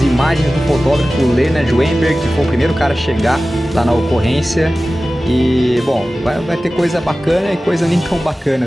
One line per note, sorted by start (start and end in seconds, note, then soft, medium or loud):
0.00 0.15 C2 loud
0.00 0.18 C3 medium
0.00 0.18 E3 loud
0.00 0.18 G3 medium
0.00 0.17 D4 medium
0.00 0.16 E4 medium
0.00 0.17 E4 medium
0.00 0.16 E4 medium
0.00 0.16 G4 medium
0.00 0.17 C5 medium
0.00 0.17 D5 loud
0.17 0.33 C2 medium
0.17 0.35 G3 medium
0.17 0.36 D4 medium
0.17 0.31 E4 medium
0.17 0.36 E4 medium
0.17 0.37 F4 medium
0.17 0.36 A4 medium
0.17 0.31 C5 medium
0.17 0.31 D5 medium
0.35 0.52 C2 loud
0.35 0.55 E3 medium
0.35 0.55 G3 medium
0.35 0.54 D4 medium
0.35 0.49 E4 loud
0.35 0.53 E4 medium
0.35 0.56 G4 medium
0.35 0.55 B4 medium
0.35 0.49 C5 loud
0.35 0.49 D5 loud
0.54 0.70 C2 medium
0.54 0.73 G3 soft
0.54 0.73 D4 medium
0.54 0.68 E4 medium
0.54 0.73 E4 medium
0.54 0.91 F4 medium
0.54 0.90 A4 medium
0.54 0.68 C5 medium
0.54 0.68 D5 loud
0.72 0.89 C2 loud
0.72 0.92 C3 medium
0.72 0.92 E3 medium
0.72 0.92 G3 medium
0.72 0.92 D4 loud
0.72 0.86 E4 loud
0.72 0.90 E4 medium
0.72 0.86 C5 loud
0.72 0.86 D5 loud
0.91 1.08 C2 loud
0.91 1.11 G3 soft
0.91 1.11 D4 medium
0.91 1.05 E4 medium
0.91 1.11 E4 medium
0.91 1.12 A4 medium
0.91 1.05 C5 medium
0.91 1.10 C5 medium
0.91 1.05 D5 medium
1.10 1.29 E2 medium
1.10 1.26 E2 loud
1.10 1.29 B2 medium
1.10 1.29 E3 medium
1.10 1.29 A3 medium
1.10 1.28 B3 medium
1.10 1.24 E4 loud
1.10 1.27 E4 loud
1.10 1.30 E4 medium
1.10 1.24 A4 loud
1.10 1.24 B4 loud
1.10 1.29 B4 loud
1.28 1.45 E2 medium
1.28 1.47 E3 soft
1.28 1.47 A3 medium
1.28 1.47 B3 medium
1.28 1.47 E4 medium
1.28 1.42 E4 medium
1.28 1.65 F4 medium
1.28 1.43 A4 medium
1.28 1.65 A4 medium
1.28 1.43 B4 medium
1.47 1.66 E2 medium
1.47 1.64 E2 loud
1.47 1.66 B2 medium
1.47 1.67 E3 medium
1.47 1.66 A3 medium
1.47 1.65 B3 medium
1.47 1.61 E4 medium
1.47 1.64 E4 medium
1.47 1.61 A4 medium
1.47 1.61 B4 medium
1.66 1.82 E2 medium
1.66 1.83 E3 soft
1.66 1.84 A3 medium
1.66 1.85 B3 medium
1.66 1.85 E4 medium
1.66 1.80 E4 medium
1.66 1.85 G4 medium
1.66 1.80 A4 medium
1.66 1.80 B4 medium
1.66 1.86 B4 medium
1.84 2.05 E2 loud
1.84 2.04 E3 medium
1.84 2.03 A3 medium
1.84 2.02 B3 medium
1.84 1.98 E4 loud
1.84 2.04 E4 medium
1.84 2.02 E4 medium
1.84 1.98 A4 loud
1.84 2.04 A4 medium
1.84 1.98 B4 loud
2.03 2.20 D2 medium
2.03 2.21 E3 soft
2.03 2.21 A3 soft
2.03 2.22 B3 medium
2.03 2.22 E4 medium
2.03 2.17 E4 medium
2.03 2.21 G4 medium
2.03 2.17 A4 medium
2.03 2.23 B4 medium
2.03 2.17 D5 medium
2.03 2.21 E5 medium
2.22 2.41 E2 medium
2.22 2.38 E2 loud
2.22 2.41 B2 medium
2.22 2.41 E3 medium
2.22 2.41 A3 medium
2.22 2.40 B3 medium
2.22 2.36 E4 loud
2.22 2.39 E4 medium
2.22 2.42 E4 medium
2.22 2.41 G4 medium
2.22 2.35 A4 medium
2.22 2.35 B4 loud
2.22 2.57 A5 medium
2.41 2.57 E2 medium
2.41 2.59 E3 soft
2.41 2.59 A3 medium
2.41 2.59 B3 medium
2.41 2.60 E4 medium
2.41 2.54 E4 medium
2.41 2.60 F4 medium
2.41 2.55 A4 medium
2.41 2.59 A4 medium
2.41 2.55 B4 medium
2.59 2.78 E2 medium
2.59 2.75 E2 loud
2.59 2.79 B2 medium
2.59 2.79 E3 medium
2.59 2.78 A3 medium
2.59 2.77 B3 medium
2.59 2.78 E4 medium
2.59 2.77 E4 medium
2.59 2.78 A4 loud
2.78 2.94 E2 medium
2.78 2.95 E3 soft
2.78 2.96 A3 medium
2.78 2.97 B3 medium
2.78 2.97 E4 medium
2.78 2.97 G4 medium
2.78 2.97 B4 medium
2.96 3.13 E2 medium
2.96 3.15 E3 medium
2.96 3.15 A3 medium
2.96 3.14 B3 medium
2.96 3.16 E4 medium
2.96 3.13 E4 medium
2.96 3.15 A4 medium
3.15 3.31 E2 medium
3.15 3.34 E3 soft
3.15 3.33 A3 soft
3.15 3.34 B3 medium
3.15 3.34 E4 medium
3.15 3.34 G4 medium
3.34 3.53 E2 medium
3.34 3.50 E2 loud
3.34 3.53 B2 medium
3.34 3.53 E3 medium
3.34 3.53 A3 medium
3.34 3.52 B3 medium
3.34 3.51 E4 medium
3.34 3.54 E4 medium
3.34 3.52 A4 medium
3.52 3.69 D2 medium
3.52 3.70 E3 soft
3.52 3.71 A3 soft
3.52 3.71 B3 medium
3.52 3.71 E4 medium
3.52 3.89 F4 soft
3.52 3.88 A4 medium
3.71 3.87 E2 medium
3.71 3.90 E3 medium
3.71 3.89 A3 medium
3.71 3.89 B3 medium
3.71 3.88 E4 medium
3.89 4.06 E2 medium
3.89 4.08 E3 medium
3.89 4.08 A3 medium
3.89 4.08 B3 medium
3.89 4.08 E4 medium
3.89 4.09 G4 medium
3.89 4.09 B4 medium
4.08 4.27 E2 medium
4.08 4.24 E2 medium
4.08 4.27 B2 medium
4.08 4.28 E3 medium
4.08 4.27 A3 medium
4.08 4.27 B3 medium
4.08 4.26 E4 medium
4.08 4.28 E4 medium
4.08 4.26 A4 medium
4.27 4.43 E2 medium
4.27 4.44 E3 soft
4.27 4.46 A3 soft
4.27 4.46 B3 medium
4.27 4.46 E4 medium
4.27 4.63 F4 medium
4.27 4.63 A4 medium
4.46 4.62 E2 medium
4.46 4.65 E3 medium
4.46 4.65 A3 medium
4.46 4.64 B3 medium
4.46 4.63 E4 medium
4.64 4.81 E2 medium
4.64 4.83 E3 soft
4.64 4.83 A3 soft
4.64 4.83 B3 soft
4.64 4.83 E4 medium
4.64 4.83 G4 medium
4.83 5.02 E2 medium
4.83 4.99 E2 loud
4.83 5.02 B2 medium
4.83 5.03 E3 medium
4.83 5.02 A3 medium
4.83 5.01 B3 medium
4.83 5.02 E4 medium
4.83 5.01 E4 medium
4.83 5.02 A4 medium
5.02 5.18 D2 medium
5.02 5.19 E3 soft
5.02 5.20 A3 soft
5.02 5.21 B3 medium
5.02 5.21 E4 medium
5.02 5.20 G4 soft
5.02 5.21 B4 medium
5.20 5.37 E2 medium
5.20 5.39 E3 medium
5.20 5.40 A3 medium
5.20 5.39 B3 medium
5.20 5.39 E4 medium
5.20 5.38 E4 medium
5.20 5.39 A4 medium
5.39 5.56 E2 medium
5.39 5.58 E3 soft
5.39 5.58 A3 soft
5.39 5.59 B3 soft
5.39 5.58 E4 soft
5.39 5.59 E4 soft
5.39 5.58 G4 medium
5.58 5.77 D3 medium
5.58 5.77 A3 medium
5.58 5.76 D4 medium
5.58 5.77 F4 medium
5.58 5.75 F4 medium
5.58 5.77 A4 medium
5.76 5.95 A3 soft
5.76 5.95 D4 soft
5.76 5.96 F4 soft
5.76 5.96 A4 medium
5.76 5.96 C5 medium
5.95 6.14 D3 medium
5.95 6.15 A3 medium
5.95 6.14 D4 medium
5.95 6.14 F4 medium
5.95 6.12 F4 medium
5.95 6.15 B4 medium
6.14 6.32 A3 soft
6.14 6.33 D4 soft
6.14 6.33 F4 soft
6.14 6.50 F4 soft
6.14 6.50 A4 medium
6.33 6.52 D3 medium
6.33 6.52 A3 medium
6.33 6.51 D4 medium
6.33 6.50 F4 medium
6.51 6.69 A3 soft
6.51 6.70 D4 soft
6.51 6.70 F4 soft
6.51 6.71 A4 soft
6.51 6.70 C5 medium
6.69 6.89 D3 soft
6.69 6.89 A3 medium
6.69 6.88 D4 medium
6.69 6.89 F4 soft
6.69 6.87 F4 medium
6.69 6.89 B4 medium
6.88 7.08 A3 soft
6.88 7.07 D4 soft
6.88 7.08 F4 soft
6.88 7.08 A4 medium
7.07 7.26 G2 medium
7.07 7.27 D3 medium
7.07 7.27 G3 medium
7.07 7.27 B3 medium
7.07 7.26 D4 medium
7.07 7.27 D4 medium
7.07 7.26 G4 medium
7.07 7.25 G4 medium
7.26 7.43 G3 soft
7.26 7.45 B3 soft
7.26 7.45 D4 soft
7.26 7.45 G4 medium
7.26 7.45 B4 medium
7.45 7.64 G3 soft
7.45 7.64 B3 medium
7.45 7.64 D4 soft
7.45 7.63 D4 medium
7.45 7.62 G4 medium
7.45 7.63 A4 medium
7.63 7.82 G3 soft
7.63 7.82 B3 soft
7.63 7.82 D4 soft
7.63 8.00 E4 soft
7.63 7.82 G4 soft
7.63 7.99 G4 medium
7.82 8.01 G2 medium
7.82 8.02 D3 medium
7.82 8.02 G3 medium
7.82 8.01 B3 medium
7.82 8.01 D4 medium
7.82 8.00 G4 medium
8.01 8.18 G3 soft
8.01 8.19 B3 soft
8.01 8.20 D4 soft
8.01 8.20 G4 soft
8.01 8.20 G4 medium
8.01 8.20 B4 medium
8.19 8.27 G3 medium
8.19 8.27 B3 medium
8.19 8.27 D4 soft
8.19 8.27 D4 medium
8.19 8.27 G4 medium
8.19 8.27 A4 medium